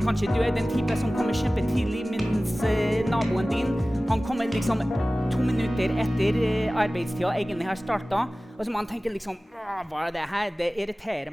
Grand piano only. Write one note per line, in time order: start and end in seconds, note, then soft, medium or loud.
0.27 1.12 B3 medium
0.27 1.13 D#4 medium
0.27 1.14 F#4 medium
0.32 1.15 A#4 medium
1.14 2.30 B3 medium
1.14 2.31 D#4 medium
1.18 2.32 F#4 medium
1.18 2.33 A#4 medium
2.60 3.45 C#4 medium
2.60 3.46 F4 medium
2.64 3.47 G#4 medium
2.64 3.48 A#4 medium
3.47 4.90 C#4 medium
3.47 4.92 F4 medium
3.51 4.93 G#4 medium
3.51 4.94 A#4 medium
4.90 8.72 A#3 medium
4.90 8.73 C#4 medium
4.96 8.75 D#4 medium
4.96 8.76 F#4 medium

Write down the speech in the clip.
kanskje du er den type som kommer kjempetidlig, mens naboen din han kommer liksom to minutter etter arbeidstida egentlig har starta. Og så man tenker liksom Hva er det her? Det irriterer